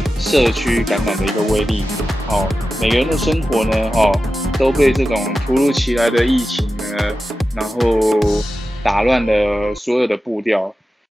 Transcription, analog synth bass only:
0.16 0.23 F1 medium
0.36 0.43 F1 medium
0.67 0.74 F1 loud
0.77 0.84 F1 medium
0.97 1.04 F1 medium
1.18 1.25 F1 medium
1.49 1.55 F1 loud
1.59 1.66 F1 medium
1.79 1.86 F1 medium
2.00 2.06 F1 medium
2.30 2.37 F1 loud
2.40 2.47 F1 medium
2.61 2.68 F1 medium
2.81 2.88 F1 medium
3.12 3.19 F1 loud
3.22 3.29 F1 medium
3.42 3.49 F1 medium
3.63 3.70 F1 medium
3.93 4.00 F1 medium
4.04 4.10 F1 medium
4.24 4.31 F1 medium
4.44 4.51 F1 medium
4.75 4.82 F1 loud
4.85 4.92 F1 medium
8.22 8.41 F1 loud

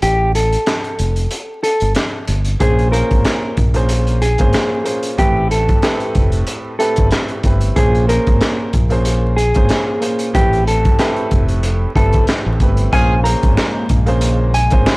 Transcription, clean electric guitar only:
0.03 0.32 G4 loud
0.35 1.60 A4 medium
1.63 1.93 A4 medium
2.61 2.90 G#4 loud
2.92 4.17 A#4 medium
4.22 5.15 G#4 medium
5.19 5.48 G4 loud
5.51 6.76 A4 medium
6.79 7.08 A4 medium
7.76 8.05 G#4 medium
8.09 9.34 A#4 medium
9.37 10.30 G#4 medium
10.35 10.64 G4 loud
10.68 11.92 A4 medium
11.96 12.25 A4 medium
12.93 13.22 G#5 loud
13.24 14.50 A#5 medium
14.54 14.97 G#5 medium

